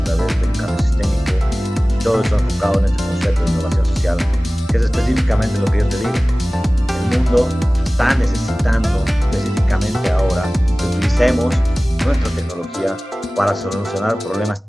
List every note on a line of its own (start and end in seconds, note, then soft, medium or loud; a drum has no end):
0.00 0.13 E2 medium
0.00 0.77 D5 medium
0.00 0.78 G5 medium
0.00 2.47 E6 medium
0.06 kick medium
0.06 snare medium
0.06 closed hi-hat medium
0.06 open hi-hat loud
0.06 tambourine loud
0.19 0.50 A2 medium
0.19 0.65 D4 medium
0.19 0.65 E4 medium
0.19 0.65 G4 medium
0.19 0.65 B4 medium
0.19 0.65 E5 loud
0.19 tambourine medium
0.30 kick loud
0.30 snare loud
0.30 clap loud
0.30 closed hi-hat medium
0.43 cross-stick medium
0.43 closed hi-hat medium
0.43 high conga medium
0.54 0.64 A2 loud
0.54 closed hi-hat medium
0.54 open hi-hat loud
0.54 tambourine loud
0.54 high conga medium
0.68 0.76 E2 medium
0.68 1.01 C4 medium
0.68 1.01 E4 medium
0.68 1.01 F4 medium
0.68 1.01 A4 medium
0.68 1.01 F5 medium
0.68 closed hi-hat soft
0.68 tambourine medium
0.78 0.98 D2 medium
0.78 1.52 C5 medium
0.78 1.51 F5 medium
0.78 kick loud
0.78 closed hi-hat medium
0.78 tambourine soft
0.92 closed hi-hat soft
0.92 high conga medium
1.03 1.41 D2 loud
1.03 1.24 C4 medium
1.03 1.24 E4 medium
1.03 1.24 F4 medium
1.03 1.24 A4 medium
1.03 1.24 D5 medium
1.03 kick medium
1.03 closed hi-hat medium
1.03 open hi-hat loud
1.03 tambourine medium
1.16 tambourine medium
1.27 kick loud
1.27 snare loud
1.27 clap loud
1.27 closed hi-hat medium
1.41 1.49 C2 loud
1.41 1.74 B3 medium
1.41 1.74 F4 medium
1.41 1.74 G4 medium
1.41 1.74 A4 medium
1.41 1.74 E5 loud
1.41 closed hi-hat medium
1.52 2.09 G2 medium
1.52 2.49 F4 medium
1.52 2.49 B4 medium
1.52 2.48 A5 medium
1.52 closed hi-hat medium
1.52 open hi-hat medium
1.52 tambourine medium
1.52 high conga medium
1.65 closed hi-hat soft
1.65 tambourine medium
1.76 1.97 B3 medium
1.76 1.97 F4 medium
1.76 1.97 G4 medium
1.76 1.97 A4 medium
1.76 1.97 E5 loud
1.76 kick loud
1.76 closed hi-hat medium
1.76 tambourine soft
1.90 snare soft
1.90 closed hi-hat soft
1.90 high conga medium
2.00 snare soft
2.00 closed hi-hat medium
2.00 open hi-hat loud
2.00 tambourine medium
2.00 high conga medium
2.14 2.45 B2 medium
2.14 2.48 B3 medium
2.14 2.48 F4 medium
2.14 2.48 G4 medium
2.14 2.48 A4 medium
2.14 2.48 E5 loud
2.14 tambourine medium
2.25 kick loud
2.25 snare loud
2.25 clap loud
2.25 closed hi-hat medium
2.25 tambourine soft
2.39 cross-stick medium
2.39 closed hi-hat medium
2.50 2.59 F2 loud
2.50 4.67 D5 medium
2.50 3.46 A5 medium
2.50 3.46 F6 medium
2.50 closed hi-hat medium
2.50 open hi-hat loud
2.50 tambourine medium
2.63 2.71 F2 medium
2.63 2.96 D4 medium
2.63 2.96 F4 medium
2.63 2.96 A4 medium
2.63 2.96 C5 medium
2.63 2.96 A5 medium
2.63 tambourine medium
2.74 kick loud
2.74 closed hi-hat medium
2.74 tambourine soft
2.87 closed hi-hat soft
2.87 high conga medium
2.98 3.36 F2 loud
2.98 3.19 D4 medium
2.98 3.19 F4 medium
2.98 3.19 A4 medium
2.98 3.19 C5 medium
2.98 3.19 F5 medium
2.98 closed hi-hat medium
2.98 open hi-hat loud
2.98 tambourine medium
3.12 snare soft
3.12 tambourine medium
3.22 kick loud
3.22 snare loud
3.22 clap loud
3.22 closed hi-hat medium
3.36 3.44 D2 medium
3.36 3.69 D4 medium
3.36 3.69 E4 medium
3.36 3.69 G4 medium
3.36 3.69 B4 medium
3.36 3.69 E5 loud
3.36 snare medium
3.36 closed hi-hat soft
3.47 3.95 E2 medium
3.47 4.68 G5 medium
3.47 4.68 E6 medium
3.47 closed hi-hat medium
3.47 open hi-hat medium
3.47 tambourine medium
3.47 high conga medium
3.60 closed hi-hat soft
3.60 tambourine medium
3.72 3.92 D4 medium
3.72 3.92 E4 medium
3.72 3.92 G4 medium
3.72 3.92 B4 medium
3.72 3.92 E5 medium
3.72 kick loud
3.72 closed hi-hat medium
3.72 tambourine soft
3.85 snare medium
3.85 closed hi-hat soft
3.96 4.06 E1 loud
3.96 kick medium
3.96 snare medium
3.96 closed hi-hat medium
3.96 open hi-hat loud
3.96 tambourine medium
4.09 4.65 E2 loud
4.09 tambourine medium
4.20 4.34 D4 medium
4.20 4.34 E4 medium
4.20 4.34 G4 medium
4.20 4.34 B4 medium
4.20 4.34 G5 loud
4.20 kick loud
4.20 snare loud
4.20 clap loud
4.20 closed hi-hat medium
4.33 cross-stick medium
4.33 closed hi-hat soft
4.33 high conga medium
4.45 closed hi-hat medium
4.45 open hi-hat medium
4.45 tambourine loud
4.45 high conga medium
4.58 closed hi-hat soft
4.58 tambourine medium
4.69 4.88 D2 medium
4.69 5.42 C5 medium
4.69 5.42 F5 medium
4.69 6.38 E6 medium
4.69 kick loud
4.69 closed hi-hat medium
4.82 closed hi-hat medium
4.82 high conga medium
4.93 5.31 D2 loud
4.93 5.14 C4 medium
4.93 5.14 E4 medium
4.93 5.07 F4 medium
4.93 5.14 F4 medium
4.93 5.14 A4 medium
4.93 5.14 D5 medium
4.93 kick medium
4.93 closed hi-hat medium
4.93 open hi-hat loud
4.93 tambourine medium
5.07 tambourine medium
5.18 kick loud
5.18 snare loud
5.18 clap loud
5.18 closed hi-hat medium
5.31 5.39 C2 loud
5.31 5.64 B3 medium
5.31 5.64 F4 medium
5.31 5.64 G4 medium
5.31 5.64 A4 medium
5.31 5.64 E5 loud
5.31 closed hi-hat soft
5.42 5.99 G2 medium
5.42 6.39 F4 medium
5.42 6.39 B4 medium
5.42 6.38 A5 medium
5.42 closed hi-hat medium
5.42 open hi-hat medium
5.42 tambourine medium
5.42 high conga medium
5.55 closed hi-hat soft
5.55 tambourine soft
5.67 5.87 B3 medium
5.67 5.88 F4 medium
5.67 5.87 G4 medium
5.67 5.87 A4 medium
5.67 5.88 E5 loud
5.67 kick loud
5.67 closed hi-hat medium
5.67 tambourine soft
5.80 snare soft
5.80 closed hi-hat soft
5.80 high conga medium
5.91 snare soft
5.91 closed hi-hat medium
5.91 open hi-hat loud
5.91 tambourine medium
5.91 high conga medium
6.04 6.35 B2 loud
6.04 6.39 B3 loud
6.04 6.39 F4 medium
6.04 6.15 G4 medium
6.04 6.39 G4 medium
6.04 6.39 A4 medium
6.04 6.39 E5 loud
6.04 tambourine medium
6.15 kick loud
6.15 snare loud
6.15 clap loud
6.15 closed hi-hat medium
6.15 tambourine soft
6.29 cross-stick medium
6.29 closed hi-hat soft
6.40 6.50 F2 medium
6.40 7.36 D5 medium
6.40 7.36 A5 medium
6.40 7.36 F6 medium
6.40 closed hi-hat medium
6.40 open hi-hat medium
6.40 tambourine medium
6.53 6.61 F2 medium
6.53 6.86 D4 medium
6.53 6.86 F4 medium
6.53 6.86 A4 medium
6.53 6.86 C5 medium
6.53 6.86 A5 medium
6.53 tambourine medium
6.64 kick loud
6.64 closed hi-hat medium
6.64 tambourine soft
6.78 closed hi-hat soft
6.78 high conga medium
6.88 7.26 F2 loud
6.88 7.09 D4 medium
6.88 7.09 F4 medium
6.88 7.26 G4 loud
6.88 7.09 A4 medium
6.88 7.09 C5 medium
6.88 7.09 F5 medium
6.88 closed hi-hat medium
6.88 open hi-hat loud
6.88 tambourine medium
7.02 snare soft
7.02 tambourine medium
7.13 kick loud
7.13 snare loud
7.13 clap loud
7.13 closed hi-hat medium
7.13 tambourine soft
7.26 7.35 D2 loud
7.26 7.59 D4 medium
7.26 7.59 E4 medium
7.26 7.59 G4 medium
7.26 7.59 B4 medium
7.26 7.59 E5 loud
7.26 snare medium
7.26 closed hi-hat medium
7.37 7.94 E2 medium
7.37 8.58 D5 medium
7.37 8.58 G5 medium
7.37 10.27 E6 medium
7.37 closed hi-hat medium
7.37 open hi-hat medium
7.37 tambourine medium
7.37 high conga medium
7.51 closed hi-hat soft
7.51 tambourine medium
7.62 7.83 D4 medium
7.62 7.83 E4 medium
7.62 7.83 G4 medium
7.62 7.83 B4 medium
7.62 7.83 E5 loud
7.62 kick loud
7.62 closed hi-hat medium
7.62 tambourine soft
7.75 snare medium
7.75 closed hi-hat soft
7.86 kick medium
7.86 snare medium
7.86 closed hi-hat medium
7.86 open hi-hat loud
7.86 tambourine medium
7.99 8.30 A2 loud
7.99 8.45 D4 loud
7.99 8.45 E4 medium
7.99 8.45 G4 medium
7.99 8.45 B4 medium
7.99 8.45 E5 loud
7.99 tambourine medium
8.10 kick loud
8.10 snare loud
8.10 clap loud
8.10 closed hi-hat medium
8.10 tambourine soft
8.24 cross-stick medium
8.24 closed hi-hat medium
8.24 high conga medium
8.34 8.45 A2 medium
8.34 closed hi-hat medium
8.34 open hi-hat medium
8.34 tambourine medium
8.34 high conga medium
8.48 8.57 E2 medium
8.48 8.81 C4 medium
8.48 8.81 E4 medium
8.48 8.81 F4 medium
8.48 8.81 A4 medium
8.48 8.81 F5 medium
8.48 closed hi-hat soft
8.48 tambourine soft
8.59 8.78 D2 medium
8.59 9.32 C5 medium
8.59 9.32 F5 medium
8.59 kick loud
8.59 closed hi-hat medium
8.59 tambourine soft
8.73 closed hi-hat medium
8.73 high conga medium
8.84 9.22 D2 loud
8.84 9.04 C4 medium
8.84 9.04 E4 medium
8.84 9.04 F4 medium
8.84 8.97 F4 medium
8.84 9.04 A4 medium
8.84 9.04 D5 medium
8.84 kick medium
8.84 closed hi-hat medium
8.84 open hi-hat loud
8.84 tambourine medium
8.98 tambourine soft
9.08 9.21 D4 medium
9.08 kick loud
9.08 snare loud
9.08 clap loud
9.08 closed hi-hat medium
9.21 9.30 C2 loud
9.21 9.54 B3 medium
9.21 9.54 F4 medium
9.21 9.54 G4 medium
9.21 9.54 A4 medium
9.21 9.54 E5 loud
9.21 closed hi-hat medium
9.32 9.89 G2 medium
9.32 11.26 F4 medium
9.32 11.26 A4 medium
9.32 10.29 B5 medium
9.32 closed hi-hat medium
9.32 open hi-hat medium
9.32 tambourine medium
9.32 high conga medium
9.46 closed hi-hat soft
9.46 tambourine soft
9.57 9.78 B3 medium
9.57 9.78 F4 medium
9.57 9.78 G4 medium
9.57 9.78 A4 medium
9.57 9.78 E5 loud
9.57 kick loud
9.57 closed hi-hat medium
9.70 snare soft
9.70 closed hi-hat soft
9.70 high conga medium
9.81 snare soft
9.81 closed hi-hat medium
9.81 open hi-hat loud
9.81 tambourine medium
9.81 high conga medium
9.95 10.25 B2 loud
9.95 10.29 B3 medium
9.95 10.29 F4 medium
9.95 10.29 G4 medium
9.95 10.36 G4 loud
9.95 10.29 A4 medium
9.95 10.29 E5 loud
9.95 tambourine medium
10.05 kick loud
10.05 snare loud
10.05 clap loud
10.05 closed hi-hat medium
10.19 cross-stick medium
10.19 closed hi-hat medium
10.30 10.40 F2 loud
10.30 12.47 D6 medium
10.30 closed hi-hat medium
10.30 open hi-hat medium
10.30 tambourine medium
10.43 10.52 F2 medium
10.43 10.76 D4 medium
10.43 10.76 F4 medium
10.43 10.76 A4 medium
10.43 10.76 C5 medium
10.43 10.76 A5 medium
10.43 tambourine soft
10.55 10.73 F2 loud
10.55 kick loud
10.55 closed hi-hat medium
10.55 tambourine soft
10.68 closed hi-hat medium
10.68 high conga medium
10.79 11.17 F2 loud
10.79 11.00 D4 medium
10.79 11.00 F4 medium
10.79 11.00 A4 medium
10.79 11.00 C5 medium
10.79 11.00 F5 medium
10.79 closed hi-hat medium
10.79 open hi-hat loud
10.79 tambourine medium
10.92 snare soft
10.92 closed hi-hat soft
10.92 tambourine medium
11.03 11.33 D4 medium
11.03 kick loud
11.03 snare loud
11.03 clap loud
11.03 closed hi-hat medium
11.03 tambourine soft
11.17 11.25 D2 loud
11.17 11.50 D4 medium
11.17 11.50 E4 medium
11.17 11.50 G4 medium
11.17 11.50 B4 medium
11.17 11.50 E5 loud
11.17 snare medium
11.17 closed hi-hat medium
11.28 11.76 E2 medium
11.28 12.49 G4 medium
11.28 12.49 E5 medium
11.28 cross-stick medium
11.28 closed hi-hat medium
11.28 open hi-hat medium
11.28 tambourine medium
11.28 high conga loud
11.41 closed hi-hat soft
11.41 tambourine soft
11.52 11.73 D4 medium
11.52 11.73 E4 medium
11.52 11.73 G4 medium
11.52 11.73 B4 medium
11.52 11.73 E5 loud
11.52 kick loud
11.52 clap medium
11.52 closed hi-hat medium
11.52 tambourine soft
11.65 snare soft
11.65 closed hi-hat medium
11.76 11.86 E1 loud
11.76 kick medium
11.76 open hi-hat loud
11.76 tambourine medium
11.90 12.45 E2 medium
11.90 tambourine soft
12.00 12.15 D4 medium
12.00 12.15 E4 medium
12.00 12.15 G4 medium
12.00 12.15 B4 medium
12.00 12.15 G5 loud
12.00 kick loud
12.00 snare loud
12.00 clap loud
12.00 closed hi-hat medium
12.14 cross-stick medium
12.14 closed hi-hat medium
12.14 high conga medium
12.25 snare loud
12.25 closed hi-hat medium
12.25 open hi-hat medium
12.25 tambourine medium
12.25 high conga medium
12.38 closed hi-hat soft
12.38 tambourine medium
12.49 13.22 C5 medium
12.49 13.22 E5 medium
12.49 13.22 F5 medium
12.49 13.22 D6 medium
12.49 closed hi-hat medium
12.49 tambourine soft
12.49 shaker soft
12.63 high conga medium
12.63 shaker soft
12.74 12.95 D4 medium
12.74 12.87 F4 medium
12.74 12.95 F4 medium
12.74 12.95 A4 medium
12.74 12.95 C5 medium
12.74 12.95 E5 medium
12.74 tambourine medium
12.74 shaker medium
12.87 tambourine soft
12.87 shaker soft
12.98 closed hi-hat medium
12.98 tambourine soft
12.98 shaker soft
13.12 13.45 B3 medium
13.12 13.45 F4 medium
13.12 13.45 G4 medium
13.12 13.45 A4 medium
13.12 13.45 E5 medium
13.12 shaker soft
13.23 14.52 F4 medium
13.23 14.52 A4 medium
13.23 14.19 E5 medium
13.23 14.19 G5 medium
13.23 14.19 B5 medium
13.23 tambourine medium
13.23 high conga medium
13.23 shaker medium
13.36 tambourine soft
13.36 shaker soft
13.47 13.68 B3 medium
13.47 13.68 F4 medium
13.47 13.68 G4 medium
13.47 13.68 A4 medium
13.47 13.68 E5 medium
13.47 closed hi-hat medium
13.47 tambourine soft
13.47 shaker soft
13.61 snare soft
13.61 high conga medium
13.61 shaker soft
13.72 snare soft
13.72 closed hi-hat medium
13.72 tambourine medium
13.72 high conga medium
13.72 shaker medium
13.85 14.19 B3 medium
13.85 14.19 F4 medium
13.85 13.96 G4 medium
13.85 14.19 G4 medium
13.85 14.19 A4 medium
13.85 14.19 E5 loud
13.85 tambourine soft
13.85 shaker soft
13.96 closed hi-hat medium
13.96 tambourine soft
13.96 shaker soft
14.09 shaker soft
14.20 14.52 D6 medium
14.20 closed hi-hat medium
14.20 tambourine medium
14.20 shaker medium
14.34 14.52 D4 medium
14.34 14.52 F4 medium
14.34 14.52 A4 medium
14.34 14.52 C5 medium
14.34 14.52 A5 medium
14.34 tambourine medium
14.34 shaker soft
14.45 closed hi-hat medium
14.45 tambourine soft
14.45 shaker soft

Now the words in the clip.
través de un cambio sistémico todo eso enfocado en este concepto de innovación social, que es específicamente lo que yo te digo. El mundo está necesitando específicamente ahora que utilicemos nuestra tecnología para solucionar problemas